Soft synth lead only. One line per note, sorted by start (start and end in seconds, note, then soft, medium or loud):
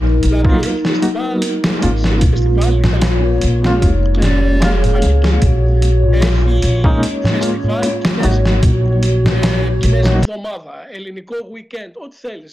0.00 0.64 D#4 loud
0.65 1.40 D#4 loud
1.46 2.25 D#4 loud
2.24 3.43 F4 loud
3.45 3.86 F4 loud
3.85 4.24 D#4 loud
4.25 4.65 C#4 medium
4.64 5.47 G#4 loud
5.45 6.08 F#4 loud
6.06 6.88 F4 loud
6.86 7.04 D#4 loud
7.05 7.80 C#4 loud
7.85 8.27 F4 loud
8.25 9.84 F#4 loud
9.85 10.25 F#4 loud